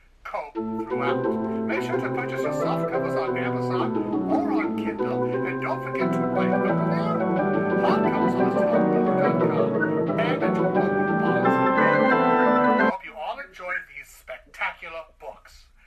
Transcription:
0.57 0.78 A2 medium
0.92 1.06 B2 medium
1.09 1.24 C3 medium
1.25 1.70 A2 medium
1.77 1.92 B2 medium
1.94 2.38 C3 medium
2.45 2.60 D3 medium
2.62 2.83 E3 medium
2.95 3.16 C3 medium
3.28 3.73 B2 medium
3.80 3.95 A2 medium
3.96 4.12 G#2 medium
4.14 4.30 F#2 medium
4.32 4.53 G#2 medium
4.65 4.87 A2 medium
5.00 5.22 B2 medium
5.34 5.93 C3 medium
6.01 6.61 B1 medium
6.01 6.60 B2 medium
6.01 6.23 E3 medium
6.36 6.51 F#3 medium
6.53 6.68 G3 medium
6.70 7.29 A1 medium
6.70 7.28 A2 medium
6.70 7.14 E3 medium
7.21 7.36 F#3 medium
7.38 7.53 G1 medium
7.38 7.54 G2 medium
7.38 7.83 G3 medium
7.55 7.70 A1 medium
7.55 7.70 A2 medium
7.72 7.87 B1 medium
7.72 7.87 B2 medium
7.88 8.04 G1 medium
7.88 8.04 G2 medium
7.88 8.04 A3 medium
8.05 8.21 A1 medium
8.05 8.21 A2 medium
8.05 8.27 B3 medium
8.23 8.38 B1 medium
8.23 8.38 B2 medium
8.40 8.55 C2 medium
8.40 8.55 C3 medium
8.40 8.61 G3 medium
8.57 8.72 D2 medium
8.57 8.72 D3 medium
8.74 8.96 D#2 medium
8.74 8.95 D#3 medium
8.74 9.19 F#3 medium
9.08 9.23 C#2 medium
9.08 9.23 C#3 medium
9.25 9.40 B1 medium
9.25 9.40 B2 medium
9.25 9.40 E3 medium
9.42 10.00 A1 medium
9.42 10.01 A2 medium
9.42 9.57 D#3 medium
9.59 9.74 C#3 medium
9.76 9.97 D#3 medium
10.09 10.30 G1 medium
10.09 10.30 G2 medium
10.09 10.30 E3 medium
10.42 10.58 A1 medium
10.42 10.58 A2 medium
10.42 10.64 F#3 medium
10.59 10.74 B1 medium
10.59 10.75 B2 medium
10.76 10.98 G1 medium
10.76 10.98 G2 medium
10.76 11.35 G3 medium
11.10 11.25 A1 medium
11.10 11.25 A2 medium
11.27 11.42 B1 medium
11.27 11.43 B2 medium
11.45 11.66 C2 medium
11.45 11.66 C3 medium
11.45 12.03 C4 medium
11.45 11.66 A4 medium
11.78 11.99 D2 medium
11.78 11.99 D3 medium
11.78 11.93 B4 medium
11.95 12.10 C5 medium
12.11 12.33 E2 medium
12.11 12.33 E3 medium
12.11 12.70 B3 medium
12.11 12.55 A4 medium
12.46 12.67 D2 medium
12.46 12.67 D3 medium
12.64 12.78 B4 medium
12.80 12.91 C2 medium
12.80 12.91 C3 medium
12.80 12.91 A3 medium
12.80 12.91 C5 medium

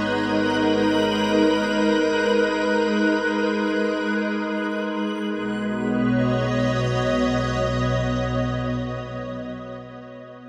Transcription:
0.00 5.25 G#1 medium
0.00 5.31 G#3 medium
0.00 0.12 B3 medium
0.00 5.31 D#4 medium
0.00 5.29 B4 medium
0.00 5.32 F#6 medium
0.08 5.30 A#4 medium
5.30 9.48 B1 medium
5.30 9.50 B2 medium
5.49 9.65 B3 medium
5.68 9.66 C#5 medium
5.87 9.66 D#5 medium

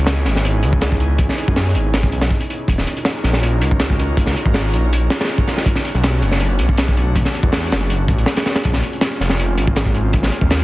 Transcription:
0.00 0.27 C#2 medium
0.00 0.98 B3 loud
0.00 0.98 C#4 medium
0.00 0.98 D#4 medium
0.00 0.98 E4 medium
0.00 0.98 G#4 loud
0.06 snare medium
0.06 closed hi-hat medium
0.25 0.65 G#1 loud
0.25 snare soft
0.25 closed hi-hat medium
0.36 snare soft
0.45 closed hi-hat medium
0.63 1.27 C#2 medium
0.63 closed hi-hat medium
0.73 kick medium
0.81 snare loud
0.81 closed hi-hat medium
0.92 kick medium
1.00 closed hi-hat medium
1.18 2.20 B3 loud
1.18 2.20 C#4 medium
1.18 2.20 D#4 medium
1.18 2.20 E4 medium
1.18 2.20 G#4 loud
1.18 kick loud
1.18 closed hi-hat medium
1.29 snare soft
1.38 closed hi-hat medium
1.48 1.77 F#2 medium
1.48 kick medium
1.56 snare loud
1.56 open hi-hat medium
1.75 2.11 G#1 loud
1.75 closed hi-hat medium
1.94 snare medium
1.94 closed hi-hat medium
2.03 kick medium
2.12 2.29 B1 loud
2.12 closed hi-hat medium
2.21 snare medium
2.21 closed hi-hat medium
2.31 kick medium
2.40 closed hi-hat medium
2.50 closed hi-hat medium
2.68 2.85 D#1 medium
2.68 3.97 C#4 loud
2.68 3.97 D#4 medium
2.68 3.97 F4 medium
2.68 3.97 F#4 medium
2.68 3.97 A#4 loud
2.68 kick loud
2.68 closed hi-hat medium
2.78 snare soft
2.87 closed hi-hat medium
2.97 closed hi-hat soft
3.05 snare loud
3.05 closed hi-hat medium
3.24 3.63 A#1 loud
3.24 snare soft
3.24 closed hi-hat medium
3.33 snare soft
3.43 closed hi-hat medium
3.61 4.35 C#2 medium
3.61 closed hi-hat medium
3.71 kick medium
3.79 snare loud
3.79 closed hi-hat medium
3.90 kick medium
3.99 closed hi-hat medium
4.17 5.18 C#4 loud
4.17 5.18 D#4 medium
4.17 5.18 F4 medium
4.17 5.18 F#4 medium
4.17 5.18 A#4 loud
4.17 kick medium
4.17 closed hi-hat medium
4.26 snare medium
4.36 closed hi-hat medium
4.45 4.75 G#1 medium
4.45 kick medium
4.54 snare loud
4.54 open hi-hat medium
4.73 5.09 A#1 loud
4.73 closed hi-hat medium
4.93 closed hi-hat medium
5.10 snare medium
5.10 closed hi-hat medium
5.21 snare medium
5.21 closed hi-hat medium
5.25 snare medium
5.25 closed hi-hat medium
5.29 closed hi-hat medium
5.38 kick medium
5.47 snare soft
5.47 closed hi-hat medium
5.57 snare soft
5.66 6.95 A3 loud
5.66 6.95 B3 loud
5.66 6.95 C#4 medium
5.66 6.95 D4 loud
5.66 6.95 F#4 loud
5.66 kick loud
5.66 closed hi-hat medium
5.75 snare soft
5.85 closed hi-hat medium
5.94 6.24 B1 medium
5.94 closed hi-hat soft
6.04 snare loud
6.04 closed hi-hat medium
6.22 6.61 F#1 loud
6.22 closed hi-hat medium
6.32 snare soft
6.40 closed hi-hat medium
6.59 7.24 B1 medium
6.59 closed hi-hat medium
6.69 kick medium
6.77 snare loud
6.77 closed hi-hat medium
6.88 kick medium
6.97 closed hi-hat medium
7.15 8.16 A3 loud
7.15 8.16 B3 medium
7.15 8.16 C#4 loud
7.15 8.16 D4 medium
7.15 8.16 F#4 loud
7.15 kick loud
7.15 closed hi-hat medium
7.25 snare medium
7.34 closed hi-hat medium
7.43 7.73 E2 medium
7.43 kick medium
7.52 snare loud
7.52 open hi-hat medium
7.71 8.07 F#1 loud
7.71 snare medium
7.71 closed hi-hat medium
7.90 closed hi-hat medium
8.08 8.25 A1 medium
8.08 kick medium
8.08 closed hi-hat medium
8.18 closed hi-hat soft
8.26 snare medium
8.26 closed hi-hat medium
8.37 snare loud
8.37 closed hi-hat medium
8.46 snare loud
8.46 closed hi-hat medium
8.56 snare loud
8.56 closed hi-hat medium
8.64 8.82 A#1 medium
8.64 9.93 G#3 loud
8.64 9.93 A#3 medium
8.64 9.93 C4 medium
8.64 9.93 C#4 medium
8.64 9.93 F4 loud
8.64 kick loud
8.64 closed hi-hat medium
8.73 snare soft
8.83 closed hi-hat medium
8.93 closed hi-hat soft
9.01 snare loud
9.01 closed hi-hat medium
9.20 9.59 F1 loud
9.20 snare soft
9.20 closed hi-hat medium
9.29 snare soft
9.39 closed hi-hat medium
9.57 10.31 G#1 medium
9.57 closed hi-hat medium
9.67 kick medium
9.76 snare loud
9.76 closed hi-hat medium
9.86 kick medium
9.95 closed hi-hat medium
10.13 10.64 G#3 loud
10.13 10.64 A#3 medium
10.13 10.64 C4 medium
10.13 10.64 C#4 medium
10.13 10.64 F4 loud
10.13 kick loud
10.13 closed hi-hat medium
10.23 snare medium
10.32 closed hi-hat medium
10.41 10.64 D#2 medium
10.41 kick medium
10.50 snare loud
10.50 open hi-hat medium

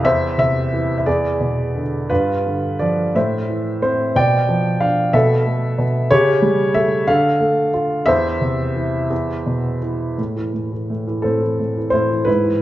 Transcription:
0.03 1.03 E2 medium
0.03 1.03 C5 medium
0.03 0.37 E5 loud
0.38 1.04 C3 soft
0.38 0.96 E5 medium
0.73 1.05 E3 soft
0.98 1.05 E5 medium
1.06 2.08 E2 medium
1.06 2.07 G#4 medium
1.06 1.80 D5 medium
1.40 2.09 B2 soft
1.76 2.10 D3 soft
2.10 3.12 G2 medium
2.10 3.11 F4 medium
2.10 2.76 B4 medium
2.46 3.13 D3 soft
2.79 3.14 F3 soft
2.79 3.16 D5 medium
3.15 4.12 A2 medium
3.15 3.81 C5 medium
3.15 3.79 E5 medium
3.49 4.13 E3 soft
3.82 4.14 C4 soft
3.82 4.16 C5 medium
4.15 5.11 B2 medium
4.15 5.11 D5 medium
4.15 4.84 G5 medium
4.49 5.12 F3 soft
4.80 5.13 D4 medium
4.80 5.15 F5 medium
5.13 5.77 B2 medium
5.13 6.08 A4 medium
5.13 5.83 E5 medium
5.45 6.09 A3 soft
5.78 6.10 B2 medium
6.11 7.05 C#3 medium
6.11 7.05 G4 medium
6.11 6.77 C#5 loud
6.42 7.06 G3 soft
6.74 7.07 A3 medium
6.74 7.05 E5 medium
7.07 8.04 D3 medium
7.07 8.04 A4 medium
7.07 7.70 F5 medium
7.40 8.05 A3 medium
7.74 8.06 F4 medium
8.06 9.07 E2 medium
8.06 9.79 C5 medium
8.06 9.77 E5 loud
8.41 9.09 C3 soft
8.75 9.10 E3 soft
9.10 10.15 E2 medium
9.46 10.16 B2 soft
9.82 10.17 E3 soft
10.18 10.52 A2 soft
10.36 10.71 E3 soft
10.53 10.88 A2 soft
10.72 11.06 E3 soft
10.90 11.23 A2 soft
11.07 11.40 E3 soft
11.22 11.58 A2 soft
11.22 11.89 C4 soft
11.22 11.88 A4 medium
11.42 11.76 E3 soft
11.60 11.92 A2 soft
11.77 12.09 E3 soft
11.90 12.26 A2 soft
11.90 12.25 E4 medium
11.90 12.27 C5 medium
12.11 12.27 E3 soft
12.25 12.61 G#2 medium
12.25 12.61 E4 medium
12.25 12.61 B4 medium
12.44 12.61 E3 soft

